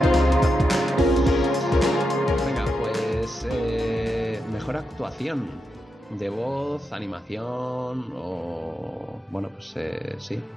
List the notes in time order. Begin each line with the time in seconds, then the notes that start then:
Already playing: C#3 G#3 C4 D#4 F4 G#4
0.03 D#4 F4 C5, kick, closed hi-hat
0.14 C#2, snare, closed hi-hat, tambourine
0.32 closed hi-hat
0.42 kick, closed hi-hat, tambourine
0.60 C#2, kick, closed hi-hat
0.70 snare, clap, closed hi-hat, tambourine
0.88 closed hi-hat
0.97 A#1 F3 G#3 A#3 C4 C#4 F4 G#4 A#4, kick, open hi-hat
1.16 B1, closed hi-hat
1.26 A#1 C#4 G#4 A#4, kick, closed hi-hat, tambourine
1.44 closed hi-hat
1.54 closed hi-hat, tambourine
1.72 C#2 C#4 G#4 A#4, kick, closed hi-hat
1.82 C#4 G#4 A#4, snare, clap, closed hi-hat, tambourine
2.01 closed hi-hat
2.10 closed hi-hat, tambourine
2.28 C#4 G#4 A#4, kick, closed hi-hat
2.38 A#1, snare, closed hi-hat, tambourine
2.56 A#1, closed hi-hat
2.66 C#4 G#4 A#4, kick, closed hi-hat, tambourine
2.84 closed hi-hat
2.95 snare, clap, closed hi-hat, tambourine
3.13 A#2, kick, closed hi-hat
3.23 open hi-hat
3.40 B1, closed hi-hat
3.50 A#1 D#3 F#3 A#3 C#4 D#4 F#4 G#4 A#4, kick, closed hi-hat, tambourine
3.68 closed hi-hat
3.79 D#4 F#4 A#4, closed hi-hat, tambourine
3.96 G#1, kick, closed hi-hat
4.07 A#1, snare, clap, closed hi-hat, tambourine
4.25 closed hi-hat
4.34 A#2, closed hi-hat, tambourine
4.52 D#4 F#4 A#4, kick, closed hi-hat
4.62 A#1, snare, closed hi-hat, tambourine
4.80 closed hi-hat
4.91 kick, closed hi-hat, tambourine
5.08 A#1, kick, closed hi-hat
5.19 snare, clap, closed hi-hat, tambourine
5.37 closed hi-hat
5.47 F#1 A#3 C#4 D#4 F#4 G#4 A#4, kick, open hi-hat
5.65 A1, closed hi-hat
5.74 G#1 G#3 A#3 C#4 D#4 F#4 A#4, kick, closed hi-hat, tambourine
5.93 closed hi-hat
6.03 closed hi-hat, tambourine
6.20 A#1 C#4 F#4 A#4, kick, closed hi-hat
6.31 C#4 F#4 A#4, snare, clap, closed hi-hat, tambourine
6.49 closed hi-hat
6.59 open hi-hat, tambourine
6.77 C#4 F#4 A#4, kick, closed hi-hat
6.87 G#1, snare, closed hi-hat, tambourine
7.05 G#1, closed hi-hat
7.15 C#4 F#4 A#4, kick, closed hi-hat, tambourine
7.33 closed hi-hat
7.44 closed hi-hat, high tom
7.61 G#2, closed hi-hat
7.72 mid tom, open hi-hat
7.89 A1, closed hi-hat, floor tom